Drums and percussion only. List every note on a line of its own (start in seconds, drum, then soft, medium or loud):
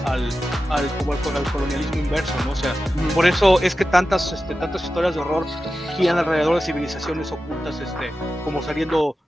0.07 kick loud
0.07 closed hi-hat medium
0.07 tambourine soft
0.19 closed hi-hat soft
0.30 open hi-hat loud
0.30 tambourine medium
0.42 closed hi-hat soft
0.42 tambourine soft
0.53 kick loud
0.53 clap loud
0.53 closed hi-hat medium
0.53 tambourine soft
0.65 closed hi-hat soft
0.77 open hi-hat loud
0.77 tambourine medium
0.88 closed hi-hat soft
0.88 tambourine soft
1.00 kick loud
1.00 closed hi-hat medium
1.00 tambourine soft
1.12 closed hi-hat soft
1.23 open hi-hat loud
1.23 tambourine medium
1.36 tambourine soft
1.46 kick loud
1.46 clap loud
1.46 closed hi-hat medium
1.46 tambourine soft
1.58 closed hi-hat soft
1.70 open hi-hat loud
1.70 tambourine medium
1.81 closed hi-hat soft
1.81 tambourine soft
1.93 kick loud
1.93 closed hi-hat medium
1.93 tambourine soft
2.05 closed hi-hat soft
2.16 open hi-hat loud
2.16 tambourine medium
2.28 closed hi-hat soft
2.28 tambourine soft
2.39 kick loud
2.39 clap loud
2.39 closed hi-hat medium
2.39 tambourine soft
2.51 closed hi-hat soft
2.63 open hi-hat loud
2.63 tambourine medium
2.74 closed hi-hat soft
2.74 tambourine soft
2.86 kick loud
2.86 open hi-hat medium
2.86 tambourine soft
2.98 closed hi-hat soft
3.09 open hi-hat loud
3.09 tambourine medium
3.21 closed hi-hat soft
3.21 tambourine soft
3.32 kick loud
3.32 clap loud
3.32 closed hi-hat medium
3.32 tambourine soft
3.44 closed hi-hat soft
3.56 open hi-hat loud
3.56 tambourine medium
3.67 closed hi-hat soft
3.67 tambourine medium
4.25 clap loud
5.18 clap loud
6.11 clap loud
7.04 clap loud
7.97 clap loud
8.90 clap loud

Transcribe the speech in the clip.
al, al, como al, colonialismo inverso, ¿no? O sea, por eso es que tantas, este, tantas historias de horror giran alrededor de civilizaciones ocultas, este, como saliendo